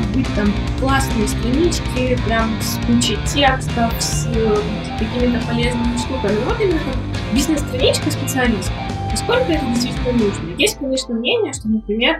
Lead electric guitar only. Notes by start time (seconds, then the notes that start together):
3.69 F5
3.79 C5
3.90 F5
4.02 G5
4.13 F5
4.25 C5
4.36 F5
4.45 G5
4.56 F5
4.68 C5
4.79 F5
4.89 G5
5.00 F5
5.12 C5
5.23 F5
5.33 G5
5.43 A5
7.16 F5
7.26 C5
7.37 F5
7.48 G5
7.57 F5
7.69 C5
7.79 F5
7.90 G5
8.02 F5
8.13 C5
8.23 F5
8.35 G5
8.45 F5
8.58 C5
8.68 F5
8.79 G5
8.89 G5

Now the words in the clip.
быть там классные странички, прям с кучей текстов, с э, какими-то полезными штуками. Ну вот именно как бизнес-страничка специалиста. Насколько это действительно нужно? Есть, конечно, мнение, что, например,